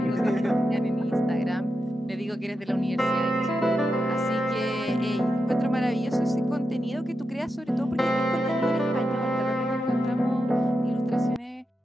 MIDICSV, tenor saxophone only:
0, 0, Header, 1, 2, 480
1, 0, Start_track
1, 0, Tempo, 625000
1, 381, Time_signature, 4, 2, 24, 8
1, 8725, End_track
2, 0, Start_track
2, 0, Title_t, "Tenor saxophone"
2, 0, Program_c, 0, 66
2, 2294, Note_on_c, 0, 60, 104
2, 2646, Note_off_c, 0, 60, 0
2, 2673, Note_on_c, 0, 64, 74
2, 2770, Note_off_c, 0, 64, 0
2, 2778, Note_on_c, 0, 64, 82
2, 2898, Note_off_c, 0, 64, 0
2, 2904, Note_on_c, 0, 62, 70
2, 3005, Note_off_c, 0, 62, 0
2, 3016, Note_on_c, 0, 60, 76
2, 3839, Note_off_c, 0, 60, 0
2, 6134, Note_on_c, 0, 60, 104
2, 6486, Note_off_c, 0, 60, 0
2, 6518, Note_on_c, 0, 64, 76
2, 6613, Note_off_c, 0, 64, 0
2, 6619, Note_on_c, 0, 64, 82
2, 6739, Note_off_c, 0, 64, 0
2, 6752, Note_on_c, 0, 62, 73
2, 6850, Note_off_c, 0, 62, 0
2, 6867, Note_on_c, 0, 60, 77
2, 7685, Note_off_c, 0, 60, 0
2, 8725, End_track
0, 0, End_of_file